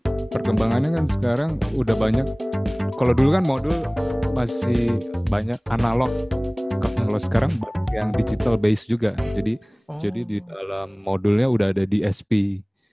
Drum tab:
CC |----------------|----------------|----------------|----------------|
HH |xxxx-xxxxxxx-xox|xxxx-xxxxxxx-xox|xxxx-xxxxxxx-xox|xxxx-xxx--------|
SD |----o-------o---|----o-------o---|----o-------o---|----o---oo------|
T1 |----------------|----------------|----------------|-----------o----|
T2 |----------------|----------------|----------------|------------o---|
FT |----------------|----------------|----------------|--------------oo|
BD |o---o---o---o---|o---o---o---o---|o---o---o---o---|o---o---o---o---|

CC |------x---------|
HH |----------------|
SD |o---------------|
T1 |----------------|
T2 |----------------|
FT |----------------|
BD |o-----o---------|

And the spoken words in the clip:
perkembangannya kan sekarang udah banyak. Kalau dulu kan modul masih banyak analog. Kalau sekarang banyak yang digital base juga. Jadi Oh. jadi di dalam modulnya udah ada DSP